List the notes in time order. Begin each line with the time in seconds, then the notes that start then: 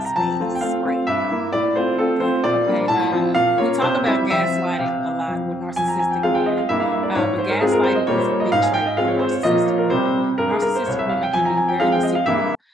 0.05 A#5
0.16 F2 A5
0.40 A3 C4 F4
0.55 G5
0.61 A3 C4 F4 F5
0.85 A3 C4 F4
1.07 G2 E5
1.31 A#3 E4
1.53 A2 D5
1.76 A3 C4 F4 C5
1.98 A3 C4 F4 A4
2.20 A3 C4 F4 C5
2.44 A#2 D5
2.67 G3 A#3 D4
2.88 A2 A5
3.12 F3 C4 F4
3.35 A#2 F5
3.58 A#3 C#4 F4 C#5
3.82 C3 C5
4.06 G3 C4 E4 E5
4.30 F3 C4 F4 E5
4.72 G5
4.79 C3 F5
5.28 F2
5.76 F2 G#5
5.88 A#5
5.99 G#5
6.11 G5
6.23 G#3 C4 F4 F5
6.34 G5
6.46 D#5
6.58 F5
6.69 G2 A#3 E4 E5
6.80 F5
6.92 E5
7.03 D5
7.15 G#2 C#5
7.38 C5
7.49 A#4
7.61 G#3 C4 F4 G#4
7.72 A#4
7.83 C5
7.95 D#5
8.07 A#2 G3 A#3 G4 C#5
8.18 C5
8.29 C#5
8.40 D#5
8.52 G#2 F5
8.63 G#5
8.74 G5
8.86 D#5
8.97 G#3 C4 F4 F5
9.08 C#5
9.19 C5
9.31 C#5
9.43 A#2 F3 A#3 F4 D#5
9.66 C#5
9.78 A#4
9.90 C3 G3 C4 C5
10.38 G2 A#4
10.51 G#4
10.62 A#4
10.75 C5
10.86 C2 C#5
10.99 E5
11.09 F5
11.23 G5
11.33 F2 G#5
11.45 A#5
11.57 G#5
11.68 G5
11.80 F3 G#3 C4 F5
11.92 G5
12.03 D#5
12.15 F5
12.26 G2 E3 A#3 E4 E5